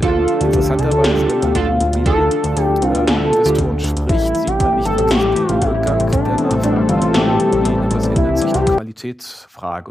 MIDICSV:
0, 0, Header, 1, 7, 480
1, 0, Start_track
1, 0, Key_signature, -1, "minor"
1, 0, Tempo, 508475
1, 24, Time_signature, 4, 2, 24, 8
1, 8292, End_track
2, 0, Start_track
2, 0, Title_t, "Analog synth lead"
2, 0, Program_c, 0, 81
2, 25, Note_on_c, 0, 65, 99
2, 385, Note_on_c, 0, 67, 104
2, 399, Note_off_c, 0, 65, 0
2, 746, Note_on_c, 0, 69, 105
2, 760, Note_off_c, 0, 67, 0
2, 985, Note_on_c, 0, 67, 108
2, 999, Note_off_c, 0, 69, 0
2, 1466, Note_on_c, 0, 65, 97
2, 1481, Note_off_c, 0, 67, 0
2, 1942, Note_off_c, 0, 65, 0
2, 1947, Note_on_c, 0, 69, 110
2, 2426, Note_on_c, 0, 67, 95
2, 2440, Note_off_c, 0, 69, 0
2, 2666, Note_on_c, 0, 65, 86
2, 2680, Note_off_c, 0, 67, 0
2, 2905, Note_on_c, 0, 69, 98
2, 2919, Note_off_c, 0, 65, 0
2, 3624, Note_off_c, 0, 69, 0
2, 3863, Note_on_c, 0, 64, 105
2, 4223, Note_on_c, 0, 67, 110
2, 4238, Note_off_c, 0, 64, 0
2, 4577, Note_off_c, 0, 67, 0
2, 4583, Note_on_c, 0, 69, 108
2, 4807, Note_off_c, 0, 69, 0
2, 4824, Note_on_c, 0, 67, 112
2, 5182, Note_off_c, 0, 67, 0
2, 5182, Note_on_c, 0, 65, 112
2, 5303, Note_on_c, 0, 64, 99
2, 5317, Note_off_c, 0, 65, 0
2, 5777, Note_off_c, 0, 64, 0
2, 5782, Note_on_c, 0, 62, 98
2, 6230, Note_off_c, 0, 62, 0
2, 6264, Note_on_c, 0, 62, 89
2, 6487, Note_off_c, 0, 62, 0
2, 6505, Note_on_c, 0, 65, 91
2, 6744, Note_on_c, 0, 67, 95
2, 6758, Note_off_c, 0, 65, 0
2, 7464, Note_off_c, 0, 67, 0
2, 7704, Note_on_c, 0, 64, 107
2, 8065, Note_on_c, 0, 67, 111
2, 8079, Note_off_c, 0, 64, 0
2, 8292, Note_off_c, 0, 67, 0
2, 8292, End_track
3, 0, Start_track
3, 0, Title_t, "Analog polysynth"
3, 0, Program_c, 1, 90
3, 24, Note_on_c, 1, 62, 94
3, 24, Note_on_c, 1, 65, 86
3, 24, Note_on_c, 1, 69, 107
3, 1435, Note_off_c, 1, 62, 0
3, 1435, Note_off_c, 1, 65, 0
3, 1435, Note_off_c, 1, 69, 0
3, 1464, Note_on_c, 1, 62, 93
3, 1464, Note_on_c, 1, 65, 87
3, 1464, Note_on_c, 1, 69, 105
3, 1567, Note_off_c, 1, 65, 0
3, 1568, Note_off_c, 1, 62, 0
3, 1568, Note_off_c, 1, 69, 0
3, 1944, Note_on_c, 1, 62, 92
3, 1944, Note_on_c, 1, 65, 84
3, 1944, Note_on_c, 1, 69, 106
3, 3240, Note_off_c, 1, 62, 0
3, 3240, Note_off_c, 1, 65, 0
3, 3240, Note_off_c, 1, 69, 0
3, 3263, Note_on_c, 1, 62, 88
3, 3263, Note_on_c, 1, 65, 84
3, 3263, Note_on_c, 1, 67, 100
3, 3367, Note_off_c, 1, 62, 0
3, 3367, Note_off_c, 1, 65, 0
3, 3367, Note_off_c, 1, 67, 0
3, 8292, End_track
4, 0, Start_track
4, 0, Title_t, "Analog synth pad"
4, 0, Program_c, 2, 89
4, 3864, Note_on_c, 2, 52, 82
4, 3864, Note_on_c, 2, 55, 75
4, 3864, Note_on_c, 2, 57, 77
4, 3864, Note_on_c, 2, 60, 77
4, 3864, Note_on_c, 2, 67, 91
4, 5765, Note_off_c, 2, 67, 0
4, 5782, Note_on_c, 2, 69, 95
4, 7666, Note_off_c, 2, 57, 0
4, 7666, Note_off_c, 2, 60, 0
4, 7684, Note_off_c, 2, 69, 0
4, 7705, Note_on_c, 2, 60, 77
4, 7705, Note_on_c, 2, 67, 94
4, 7706, Note_on_c, 2, 62, 78
4, 8292, Note_off_c, 2, 52, 0
4, 8292, Note_off_c, 2, 55, 0
4, 8292, Note_off_c, 2, 60, 0
4, 8292, Note_off_c, 2, 62, 0
4, 8292, Note_off_c, 2, 67, 0
4, 8292, End_track
5, 0, Start_track
5, 0, Title_t, "Synth arpeggio sound"
5, 0, Program_c, 3, 84
5, 3863, Note_on_c, 3, 57, 82
5, 3917, Note_off_c, 3, 57, 0
5, 3983, Note_on_c, 3, 55, 74
5, 4037, Note_off_c, 3, 55, 0
5, 4103, Note_on_c, 3, 52, 72
5, 4218, Note_off_c, 3, 52, 0
5, 4223, Note_on_c, 3, 48, 74
5, 4337, Note_off_c, 3, 48, 0
5, 4343, Note_on_c, 3, 57, 80
5, 4397, Note_off_c, 3, 57, 0
5, 4463, Note_on_c, 3, 55, 75
5, 4517, Note_off_c, 3, 55, 0
5, 4584, Note_on_c, 3, 52, 76
5, 4673, Note_off_c, 3, 52, 0
5, 4702, Note_on_c, 3, 48, 76
5, 4792, Note_off_c, 3, 48, 0
5, 4823, Note_on_c, 3, 57, 82
5, 4877, Note_off_c, 3, 57, 0
5, 4944, Note_on_c, 3, 55, 77
5, 4997, Note_off_c, 3, 55, 0
5, 5064, Note_on_c, 3, 52, 73
5, 5178, Note_off_c, 3, 52, 0
5, 5183, Note_on_c, 3, 48, 73
5, 5298, Note_off_c, 3, 48, 0
5, 5303, Note_on_c, 3, 57, 77
5, 5357, Note_off_c, 3, 57, 0
5, 5424, Note_on_c, 3, 55, 75
5, 5478, Note_off_c, 3, 55, 0
5, 5544, Note_on_c, 3, 52, 76
5, 5633, Note_off_c, 3, 52, 0
5, 5665, Note_on_c, 3, 48, 77
5, 5753, Note_off_c, 3, 48, 0
5, 5784, Note_on_c, 3, 57, 81
5, 5838, Note_off_c, 3, 57, 0
5, 5904, Note_on_c, 3, 55, 74
5, 5957, Note_off_c, 3, 55, 0
5, 6023, Note_on_c, 3, 52, 76
5, 6138, Note_off_c, 3, 52, 0
5, 6143, Note_on_c, 3, 48, 76
5, 6258, Note_off_c, 3, 48, 0
5, 6263, Note_on_c, 3, 57, 82
5, 6317, Note_off_c, 3, 57, 0
5, 6382, Note_on_c, 3, 55, 76
5, 6436, Note_off_c, 3, 55, 0
5, 6503, Note_on_c, 3, 52, 76
5, 6593, Note_off_c, 3, 52, 0
5, 6623, Note_on_c, 3, 48, 78
5, 6713, Note_off_c, 3, 48, 0
5, 6743, Note_on_c, 3, 57, 83
5, 6797, Note_off_c, 3, 57, 0
5, 6863, Note_on_c, 3, 55, 75
5, 6917, Note_off_c, 3, 55, 0
5, 6982, Note_on_c, 3, 52, 74
5, 7097, Note_off_c, 3, 52, 0
5, 7102, Note_on_c, 3, 48, 75
5, 7217, Note_off_c, 3, 48, 0
5, 7222, Note_on_c, 3, 57, 77
5, 7276, Note_off_c, 3, 57, 0
5, 7342, Note_on_c, 3, 55, 74
5, 7397, Note_off_c, 3, 55, 0
5, 7463, Note_on_c, 3, 52, 78
5, 7553, Note_off_c, 3, 52, 0
5, 7583, Note_on_c, 3, 48, 77
5, 7673, Note_off_c, 3, 48, 0
5, 7704, Note_on_c, 3, 55, 78
5, 7757, Note_off_c, 3, 55, 0
5, 7824, Note_on_c, 3, 52, 75
5, 7877, Note_off_c, 3, 52, 0
5, 7944, Note_on_c, 3, 50, 75
5, 8058, Note_off_c, 3, 50, 0
5, 8064, Note_on_c, 3, 48, 75
5, 8178, Note_off_c, 3, 48, 0
5, 8183, Note_on_c, 3, 55, 82
5, 8237, Note_off_c, 3, 55, 0
5, 8292, End_track
6, 0, Start_track
6, 0, Title_t, "Analog synth bass"
6, 0, Program_c, 4, 38
6, 24, Note_on_c, 4, 38, 97
6, 131, Note_off_c, 4, 38, 0
6, 144, Note_on_c, 4, 38, 74
6, 251, Note_off_c, 4, 38, 0
6, 385, Note_on_c, 4, 38, 81
6, 492, Note_off_c, 4, 38, 0
6, 504, Note_on_c, 4, 38, 98
6, 611, Note_off_c, 4, 38, 0
6, 624, Note_on_c, 4, 38, 73
6, 731, Note_off_c, 4, 38, 0
6, 743, Note_on_c, 4, 36, 95
6, 851, Note_off_c, 4, 36, 0
6, 864, Note_on_c, 4, 38, 82
6, 971, Note_off_c, 4, 38, 0
6, 983, Note_on_c, 4, 38, 105
6, 1091, Note_off_c, 4, 38, 0
6, 1104, Note_on_c, 4, 38, 74
6, 1211, Note_off_c, 4, 38, 0
6, 1344, Note_on_c, 4, 38, 80
6, 1451, Note_off_c, 4, 38, 0
6, 1464, Note_on_c, 4, 38, 101
6, 1571, Note_off_c, 4, 38, 0
6, 1584, Note_on_c, 4, 38, 75
6, 1691, Note_off_c, 4, 38, 0
6, 1704, Note_on_c, 4, 38, 95
6, 1811, Note_off_c, 4, 38, 0
6, 1823, Note_on_c, 4, 38, 78
6, 1931, Note_off_c, 4, 38, 0
6, 1944, Note_on_c, 4, 38, 96
6, 2051, Note_off_c, 4, 38, 0
6, 2063, Note_on_c, 4, 38, 74
6, 2171, Note_off_c, 4, 38, 0
6, 2303, Note_on_c, 4, 38, 78
6, 2411, Note_off_c, 4, 38, 0
6, 2422, Note_on_c, 4, 38, 99
6, 2530, Note_off_c, 4, 38, 0
6, 2543, Note_on_c, 4, 38, 75
6, 2651, Note_off_c, 4, 38, 0
6, 2663, Note_on_c, 4, 36, 92
6, 2771, Note_off_c, 4, 36, 0
6, 2783, Note_on_c, 4, 38, 79
6, 2891, Note_off_c, 4, 38, 0
6, 2903, Note_on_c, 4, 38, 103
6, 3011, Note_off_c, 4, 38, 0
6, 3023, Note_on_c, 4, 38, 75
6, 3131, Note_off_c, 4, 38, 0
6, 3264, Note_on_c, 4, 38, 83
6, 3371, Note_off_c, 4, 38, 0
6, 3384, Note_on_c, 4, 38, 101
6, 3491, Note_off_c, 4, 38, 0
6, 3503, Note_on_c, 4, 38, 76
6, 3611, Note_off_c, 4, 38, 0
6, 3623, Note_on_c, 4, 38, 97
6, 3731, Note_off_c, 4, 38, 0
6, 3744, Note_on_c, 4, 38, 81
6, 3851, Note_off_c, 4, 38, 0
6, 3864, Note_on_c, 4, 33, 97
6, 3971, Note_off_c, 4, 33, 0
6, 3983, Note_on_c, 4, 33, 73
6, 4091, Note_off_c, 4, 33, 0
6, 4223, Note_on_c, 4, 33, 79
6, 4331, Note_off_c, 4, 33, 0
6, 4344, Note_on_c, 4, 33, 97
6, 4451, Note_off_c, 4, 33, 0
6, 4463, Note_on_c, 4, 33, 74
6, 4571, Note_off_c, 4, 33, 0
6, 4582, Note_on_c, 4, 31, 95
6, 4690, Note_off_c, 4, 31, 0
6, 4701, Note_on_c, 4, 33, 82
6, 4810, Note_off_c, 4, 33, 0
6, 4822, Note_on_c, 4, 33, 100
6, 4930, Note_off_c, 4, 33, 0
6, 4942, Note_on_c, 4, 33, 75
6, 5050, Note_off_c, 4, 33, 0
6, 5183, Note_on_c, 4, 33, 82
6, 5291, Note_off_c, 4, 33, 0
6, 5303, Note_on_c, 4, 33, 101
6, 5411, Note_off_c, 4, 33, 0
6, 5423, Note_on_c, 4, 33, 76
6, 5531, Note_off_c, 4, 33, 0
6, 5543, Note_on_c, 4, 33, 94
6, 5650, Note_off_c, 4, 33, 0
6, 5664, Note_on_c, 4, 33, 81
6, 5771, Note_off_c, 4, 33, 0
6, 5784, Note_on_c, 4, 33, 94
6, 5891, Note_off_c, 4, 33, 0
6, 5903, Note_on_c, 4, 33, 75
6, 6011, Note_off_c, 4, 33, 0
6, 6143, Note_on_c, 4, 33, 82
6, 6251, Note_off_c, 4, 33, 0
6, 6264, Note_on_c, 4, 33, 101
6, 6371, Note_off_c, 4, 33, 0
6, 6384, Note_on_c, 4, 33, 75
6, 6491, Note_off_c, 4, 33, 0
6, 6504, Note_on_c, 4, 31, 95
6, 6611, Note_off_c, 4, 31, 0
6, 6625, Note_on_c, 4, 33, 82
6, 6732, Note_off_c, 4, 33, 0
6, 6744, Note_on_c, 4, 33, 101
6, 6851, Note_off_c, 4, 33, 0
6, 6864, Note_on_c, 4, 33, 74
6, 6971, Note_off_c, 4, 33, 0
6, 7104, Note_on_c, 4, 33, 83
6, 7211, Note_off_c, 4, 33, 0
6, 7224, Note_on_c, 4, 33, 101
6, 7331, Note_off_c, 4, 33, 0
6, 7344, Note_on_c, 4, 33, 77
6, 7451, Note_off_c, 4, 33, 0
6, 7464, Note_on_c, 4, 33, 97
6, 7571, Note_off_c, 4, 33, 0
6, 7584, Note_on_c, 4, 33, 80
6, 7691, Note_off_c, 4, 33, 0
6, 7704, Note_on_c, 4, 36, 94
6, 7811, Note_off_c, 4, 36, 0
6, 7825, Note_on_c, 4, 36, 73
6, 7932, Note_off_c, 4, 36, 0
6, 8065, Note_on_c, 4, 36, 82
6, 8172, Note_off_c, 4, 36, 0
6, 8184, Note_on_c, 4, 36, 98
6, 8291, Note_off_c, 4, 36, 0
6, 8292, End_track
7, 0, Start_track
7, 0, Title_t, "Drums"
7, 24, Note_on_c, 9, 36, 117
7, 24, Note_on_c, 9, 42, 91
7, 118, Note_off_c, 9, 36, 0
7, 118, Note_off_c, 9, 42, 0
7, 263, Note_on_c, 9, 42, 69
7, 357, Note_off_c, 9, 42, 0
7, 384, Note_on_c, 9, 42, 64
7, 478, Note_off_c, 9, 42, 0
7, 503, Note_on_c, 9, 42, 91
7, 504, Note_on_c, 9, 36, 110
7, 598, Note_off_c, 9, 36, 0
7, 598, Note_off_c, 9, 42, 0
7, 743, Note_on_c, 9, 42, 64
7, 837, Note_off_c, 9, 42, 0
7, 863, Note_on_c, 9, 42, 64
7, 958, Note_off_c, 9, 42, 0
7, 983, Note_on_c, 9, 38, 121
7, 983, Note_on_c, 9, 42, 92
7, 1078, Note_off_c, 9, 38, 0
7, 1078, Note_off_c, 9, 42, 0
7, 1223, Note_on_c, 9, 42, 66
7, 1318, Note_off_c, 9, 42, 0
7, 1344, Note_on_c, 9, 42, 64
7, 1438, Note_off_c, 9, 42, 0
7, 1464, Note_on_c, 9, 36, 62
7, 1464, Note_on_c, 9, 42, 88
7, 1558, Note_off_c, 9, 36, 0
7, 1558, Note_off_c, 9, 42, 0
7, 1704, Note_on_c, 9, 42, 65
7, 1798, Note_off_c, 9, 42, 0
7, 1824, Note_on_c, 9, 42, 66
7, 1918, Note_off_c, 9, 42, 0
7, 1944, Note_on_c, 9, 36, 115
7, 1944, Note_on_c, 9, 42, 87
7, 2038, Note_off_c, 9, 36, 0
7, 2038, Note_off_c, 9, 42, 0
7, 2184, Note_on_c, 9, 42, 65
7, 2278, Note_off_c, 9, 42, 0
7, 2305, Note_on_c, 9, 42, 62
7, 2399, Note_off_c, 9, 42, 0
7, 2424, Note_on_c, 9, 42, 88
7, 2518, Note_off_c, 9, 42, 0
7, 2664, Note_on_c, 9, 42, 60
7, 2758, Note_off_c, 9, 42, 0
7, 2784, Note_on_c, 9, 42, 62
7, 2878, Note_off_c, 9, 42, 0
7, 2904, Note_on_c, 9, 38, 116
7, 2904, Note_on_c, 9, 42, 88
7, 2998, Note_off_c, 9, 38, 0
7, 2998, Note_off_c, 9, 42, 0
7, 3144, Note_on_c, 9, 42, 62
7, 3239, Note_off_c, 9, 42, 0
7, 3264, Note_on_c, 9, 42, 62
7, 3358, Note_off_c, 9, 42, 0
7, 3384, Note_on_c, 9, 36, 61
7, 3385, Note_on_c, 9, 42, 88
7, 3478, Note_off_c, 9, 36, 0
7, 3479, Note_off_c, 9, 42, 0
7, 3625, Note_on_c, 9, 42, 63
7, 3719, Note_off_c, 9, 42, 0
7, 3744, Note_on_c, 9, 42, 62
7, 3839, Note_off_c, 9, 42, 0
7, 3864, Note_on_c, 9, 36, 110
7, 3864, Note_on_c, 9, 42, 82
7, 3958, Note_off_c, 9, 36, 0
7, 3959, Note_off_c, 9, 42, 0
7, 4104, Note_on_c, 9, 42, 62
7, 4198, Note_off_c, 9, 42, 0
7, 4224, Note_on_c, 9, 42, 62
7, 4318, Note_off_c, 9, 42, 0
7, 4343, Note_on_c, 9, 42, 84
7, 4344, Note_on_c, 9, 36, 103
7, 4437, Note_off_c, 9, 42, 0
7, 4438, Note_off_c, 9, 36, 0
7, 4583, Note_on_c, 9, 42, 60
7, 4678, Note_off_c, 9, 42, 0
7, 4703, Note_on_c, 9, 42, 62
7, 4798, Note_off_c, 9, 42, 0
7, 4823, Note_on_c, 9, 38, 114
7, 4823, Note_on_c, 9, 42, 87
7, 4917, Note_off_c, 9, 38, 0
7, 4917, Note_off_c, 9, 42, 0
7, 5063, Note_on_c, 9, 42, 62
7, 5157, Note_off_c, 9, 42, 0
7, 5183, Note_on_c, 9, 42, 60
7, 5277, Note_off_c, 9, 42, 0
7, 5302, Note_on_c, 9, 42, 84
7, 5303, Note_on_c, 9, 36, 59
7, 5396, Note_off_c, 9, 42, 0
7, 5398, Note_off_c, 9, 36, 0
7, 5542, Note_on_c, 9, 42, 61
7, 5637, Note_off_c, 9, 42, 0
7, 5663, Note_on_c, 9, 42, 61
7, 5757, Note_off_c, 9, 42, 0
7, 5783, Note_on_c, 9, 36, 108
7, 5784, Note_on_c, 9, 42, 85
7, 5878, Note_off_c, 9, 36, 0
7, 5878, Note_off_c, 9, 42, 0
7, 6024, Note_on_c, 9, 42, 62
7, 6118, Note_off_c, 9, 42, 0
7, 6143, Note_on_c, 9, 42, 60
7, 6237, Note_off_c, 9, 42, 0
7, 6263, Note_on_c, 9, 42, 84
7, 6358, Note_off_c, 9, 42, 0
7, 6503, Note_on_c, 9, 42, 60
7, 6598, Note_off_c, 9, 42, 0
7, 6623, Note_on_c, 9, 42, 61
7, 6717, Note_off_c, 9, 42, 0
7, 6743, Note_on_c, 9, 38, 114
7, 6743, Note_on_c, 9, 42, 85
7, 6837, Note_off_c, 9, 38, 0
7, 6837, Note_off_c, 9, 42, 0
7, 6982, Note_on_c, 9, 42, 61
7, 7077, Note_off_c, 9, 42, 0
7, 7103, Note_on_c, 9, 42, 59
7, 7197, Note_off_c, 9, 42, 0
7, 7224, Note_on_c, 9, 42, 86
7, 7318, Note_off_c, 9, 42, 0
7, 7463, Note_on_c, 9, 42, 62
7, 7558, Note_off_c, 9, 42, 0
7, 7584, Note_on_c, 9, 42, 61
7, 7678, Note_off_c, 9, 42, 0
7, 7704, Note_on_c, 9, 36, 103
7, 7704, Note_on_c, 9, 42, 88
7, 7798, Note_off_c, 9, 36, 0
7, 7798, Note_off_c, 9, 42, 0
7, 7944, Note_on_c, 9, 42, 64
7, 8038, Note_off_c, 9, 42, 0
7, 8063, Note_on_c, 9, 42, 63
7, 8158, Note_off_c, 9, 42, 0
7, 8183, Note_on_c, 9, 42, 86
7, 8184, Note_on_c, 9, 36, 98
7, 8277, Note_off_c, 9, 42, 0
7, 8278, Note_off_c, 9, 36, 0
7, 8292, End_track
0, 0, End_of_file